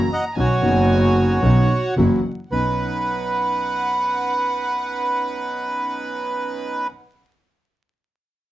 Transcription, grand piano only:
0.36 0.59 B1 medium
0.36 0.59 B2 medium
0.36 0.59 D#3 soft
0.36 0.59 B3 soft
0.36 0.59 C#4 soft
0.36 0.59 F#4 medium
0.60 1.39 F#1 medium
0.60 1.39 F#2 medium
0.60 1.38 D#3 medium
0.60 1.39 B3 medium
0.60 1.39 C#4 medium
0.65 1.40 F#4 medium
1.42 1.66 B1 medium
1.42 1.66 B2 medium
1.42 1.65 D#3 medium
1.42 1.65 B3 medium
1.42 1.66 C#4 medium
1.42 1.66 F#4 medium
1.97 2.20 F#2 medium
1.97 2.20 E3 medium
1.97 2.21 F#3 medium
1.97 2.21 A#3 medium
1.97 2.21 C#4 medium
1.97 2.21 F#4 medium
2.52 6.88 B1 medium
2.52 6.88 B3 medium
2.52 6.88 C#4 medium
2.52 6.88 D#4 medium

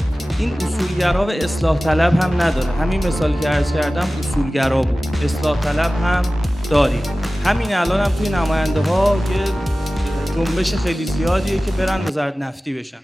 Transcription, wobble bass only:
0.00 0.28 D2 loud
0.50 1.09 D2 loud
1.41 1.59 D2 loud
1.61 1.90 D2 loud
2.11 2.30 D2 loud
3.12 3.20 F1 loud
3.22 3.51 D2 loud
3.72 4.31 D2 loud
4.63 4.81 D2 loud
4.83 5.12 D2 loud
5.33 5.52 D2 loud
6.44 6.73 G1 loud
6.94 7.53 G1 loud
7.85 8.04 G1 loud
8.05 8.34 G1 loud
8.56 8.74 G1 loud
9.56 9.65 A#1 loud
9.66 9.95 G1 loud
10.17 10.75 G1 loud
11.07 11.26 G1 loud
11.27 11.56 G1 loud
11.78 11.96 G1 medium
11.98 12.06 G2 loud

